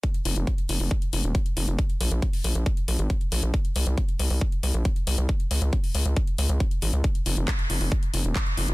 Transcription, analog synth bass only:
\new Staff \with { instrumentName = "Analog synth bass" } { \clef bass \time 4/4 \key des \lydian \tempo 4 = 137 r8 f,,16 f,,16 r8 f,,16 f,,16 r8 f,,16 ees,,16 r8 f,,16 f,,16 | r8 bes,,16 bes,,16 r8 bes,,16 bes,,16 r8 bes,,16 aes,,16 r8 bes,,16 bes,,16 | r8 c,16 c,16 r8 c,16 c,16 r8 c,16 bes,,16 r8 c,16 c,16 | r8 des,16 des,16 r8 des,16 des,16 r8 des,16 des,16 r8 aes,,16 des,16 |
r8 f,,16 f,,16 r8 f,,16 f,,16 r8 f,,16 ees,,16 r8 f,,16 f,,16 | }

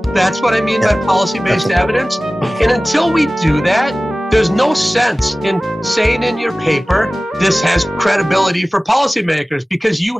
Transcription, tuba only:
\new Staff \with { instrumentName = "Tuba" } { \clef bass \time 2/4 \tempo 4 = 140 g,,4 d,4 | g,,4 cis,4 | d,4 a,,4 | d,4 d,4 |
g,,4 d,4 | d,4 a,,4 | d,4 a,,4 | d,4 a,,4 |
g,,4 d,4 | g,,4 c,4 | }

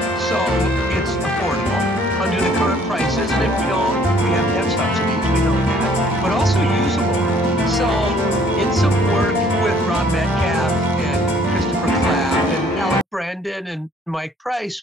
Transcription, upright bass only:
\new Staff \with { instrumentName = "Upright bass" } { \clef bass \time 4/4 \key f \major \tempo 4 = 203 f,4. c,4 e,8 f,4~ | f,4. g,4. f,4 | f,8 f,8 r4 c,8 r8 c,8 r8 | r4. g,4. f,4~ |
f,4. c,4. f,4~ | f,4. g,4. f,4~ | f,4. c,4. f,4~ | f,4. g,4. f,4~ |
f,4. c,4. f,4~ | f,4. g,4. f,4 | f,8 f,8 r8 f,8 r4. c,8 | }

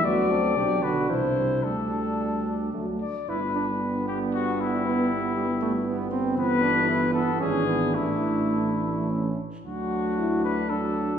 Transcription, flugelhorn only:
\new Staff \with { instrumentName = "Flugelhorn" } { \time 3/4 \key e \minor \tempo 4 = 114 fis'8 a'8 g'8 fis'8 e'4 | d'2~ d'8 r8 | e'8 d'8 b2 | b4 g8 a8 b8 c'8 |
\key d \major b8 d'8 e'8 b8 cis'8 b8 | a2~ a8 r8 | d'2 d'4 | }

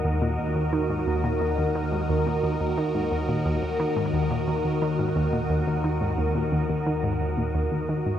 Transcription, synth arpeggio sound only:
\new Staff \with { instrumentName = "Synth arpeggio sound" } { \clef bass \time 4/4 \key dis \phrygian \tempo 4 = 88 dis,16 ais,16 dis,16 dis,16 dis16 gis,16 dis,16 ais,16 dis,16 dis,16 dis16 gis,16 dis,16 ais,16 dis,16 dis,16 | dis16 gis,16 dis,16 ais,16 dis,16 dis,16 dis16 gis,16 dis,16 ais,16 dis,16 dis,16 dis16 gis,16 dis,16 ais,16 | dis,16 dis,16 dis16 gis,16 dis,16 ais,16 dis,16 dis,16 dis16 gis,16 dis,16 ais,16 dis,16 dis,16 dis16 gis,16 | }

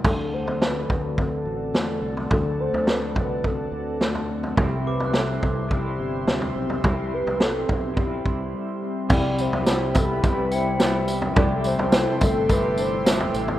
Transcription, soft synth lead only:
\new Staff \with { instrumentName = "Soft synth lead" } { \time 4/4 \key d \mixolydian \tempo 4 = 106 a'8 c''8 b'4 a'4 r4 | a'8 c''8 b'4 a'4 r4 | g'8 b'8 a'4 g'4 r4 | g'8 b'8 a'4 g'4. r8 |
d''8 c''4 a'8 b'8 c''4 r8 | d''8 c''4 a'8 b'8 c''4 r8 | }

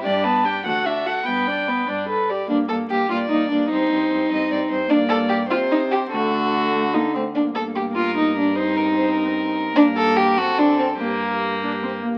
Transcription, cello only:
\new Staff \with { instrumentName = "Cello" } { \clef bass \time 6/8 \key g \major \tempo 4. = 98 g,4. d,4. | g,4. g,4. | \key g \minor g,8 g,8 g,8 g,8 g,8 g,8 | g,8 g,8 g,8 g,8 g,8 g,8 |
g,4. c4. | d2~ d8 r8 | g,2.~ | g,2. |
g,4. fis,4. | g,2~ g,8 r8 | }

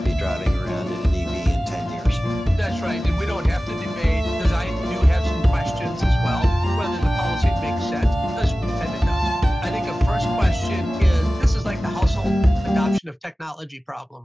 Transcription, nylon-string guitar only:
\new Staff \with { instrumentName = "Nylon-string guitar" } { \time 5/8 \key d \minor \tempo 4 = 151 r8 <f a d' f'>8 r8 <f a d' f'>8 <f a d' f'>8 | r8 <f a d' f'>8 r8 <f a d' f'>8 <f a d' f'>8 | r8 <f bes d' f'>8 r8 <f bes d' f'>8 <f bes d' f'>8 | r8 <f a d' f'>8 r8 <f a d' f'>8 <f a d' f'>8 |
r8 <f a d' f'>8 r8 <f a d' f'>8 <f a d' f'>8 | r8 <f a d' f'>8 r8 <f a d' f'>8 <f a d' f'>8 | r8 <f bes d' f'>8 r8 <f bes d' f'>8 <f bes d' f'>8 | r8 <f bes d' f'>8 r8 <f bes d' f'>8 <f bes d' f'>8 |
r8 <f a d' f'>8 r8 <f a d' f'>8 <f a d' f'>8 | r8 <f a d' f'>8 r8 <f a d' f'>8 <f a d' f'>8 | r8 <f bes d' f'>8 r8 <f bes d' f'>8 <f bes d' f'>8 | r8 <f a d' f'>8 r8 <f a d' f'>8 <f a d' f'>8 |
r8 <g bes d' g'>8 r8 <g bes d' g'>8 <g bes d' g'>8 | }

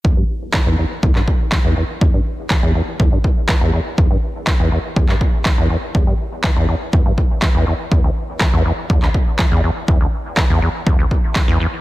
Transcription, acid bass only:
\new Staff \with { instrumentName = "Acid bass" } { \clef bass \time 4/4 \key e \minor \tempo 4 = 122 e,16 g,16 r8 e16 e,16 e,16 r16 e,16 g,16 r8 e16 e,16 e,16 r16 | e,16 g,16 r8 e16 e,16 e,16 r16 e,16 g,16 r8 e16 e,16 e,16 r16 | e,16 g,16 r8 e16 e,16 e,16 r16 e,16 g,16 r8 e16 e,16 e,16 r16 | e,16 g,16 r8 e16 e,16 e,16 r16 e,16 g,16 r8 e16 e,16 e,16 r16 |
e,16 d,16 r8 e16 e,16 e,16 r16 e,16 d,16 r8 e16 e,16 e,16 r16 | e,16 d,16 r8 e16 e,16 e,16 r16 e,16 d,16 r8 e16 e,16 e,16 r16 | }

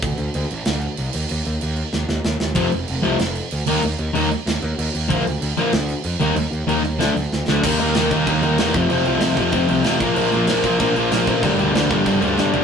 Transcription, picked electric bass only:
\new Staff \with { instrumentName = "Picked electric bass" } { \clef bass \time 4/4 \key ees \lydian \tempo 4 = 190 d,8 d,8 d,8 a,,8 d,4 c,8 ees,8 | ees,8 ees,8 ees,4 ees,8 ees,8 ees,8 ees,8 | f,,8 f,,8 f,,8 c,8 f,,4 d,8 ees,8 | ees,8 ees,8 ees,4 ees,8 ees,8 ees,8 ees,8 |
d,8 d,8 d,8 a,,8 d,4 f,8 ees,8 | ees,8 ees,8 ees,4 d,8 d,8 d,8 d,8 | ees,8 ees,8 ees,8 ees,8 ees,8 ees,8 e,8 f,,8 | f,,8 c,8 c,8 f,,8 f,,8 c,8 a,,8 bes,,8 |
bes,,8 bes,,8 bes,,8 bes,,8 bes,,8 bes,,8 bes,,8 a,,8 | g,,8 d,8 d,8 g,,8 g,,8 d,8 g,8 g,,8 | }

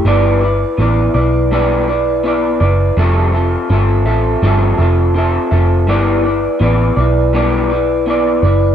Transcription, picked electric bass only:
\new Staff \with { instrumentName = "Picked electric bass" } { \clef bass \time 4/4 \key g \major \tempo 4 = 82 g,,4 a,,8 b,,2 fis,,8 | f,,4 g,,8 a,,8 g,,8 f,,4 f,,8 | g,,4 a,,8 b,,2 fis,,8 | }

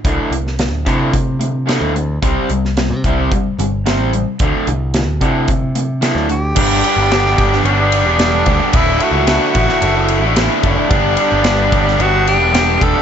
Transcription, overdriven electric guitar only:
\new Staff \with { instrumentName = "Overdriven electric guitar" } { \clef bass \time 4/4 \key c \lydian \tempo 4 = 110 <d, a, d>8 <d, a,>8 <d, a,>8 <d, a, d>8 <d, a,>8 <d, a,>8 <d, a, d>8 <d, a,>8 | <c g c'>8 <c g>8 <c g>8 <c g c'>8 <c g>8 <c g>8 <c g c'>8 <c g>8 | <d, a, d>8 <d, a,>8 <d, a,>8 <d, a, d>8 <d, a,>8 <d, a,>8 <d, a, d>8 <d, a,>8 | \key g \lydian <g, d g b d' g'>8 <g b d' g'>16 <g b d' g'>16 <g, d g b d' g'>8 <g b d' g'>16 <g b d' g'>16 <g b d' g'>16 <g b d' g'>8 <g b d' g'>16 <g, d g b d' g'>8 <g b d' g'>16 <g b d' g'>16 |
<d, a, d a e'>8 <a, d a e'>16 <d a e'>16 <d, a, d a e'>8 <a, d a e'>16 <d a e'>16 <a, d a e'>16 <d a e'>8 <d a e'>16 <d, a, d a e'>8 <a, d a e'>16 <d a e'>16 | <g, d g b d' g'>8 <g b d' g'>16 <g b d' g'>16 <g, d g b d' g'>8 <g b d' g'>16 <g b d' g'>16 <g b d' g'>16 <g b d' g'>8 <g b d' g'>16 <g, d g b d' g'>8 <g b d' g'>16 <g b d' g'>16 | }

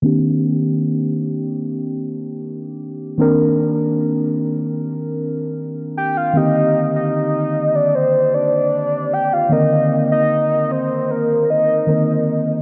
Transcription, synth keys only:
\new Staff \with { instrumentName = "Synth keys" } { \time 4/4 \key c \minor \tempo 4 = 76 <ees bes c' d' g'>1 | <ees bes c' d' bes'>1 | <d ees bes c' g'>1 | <d ees bes c' bes'>2. <d ees bes c' bes'>4 | }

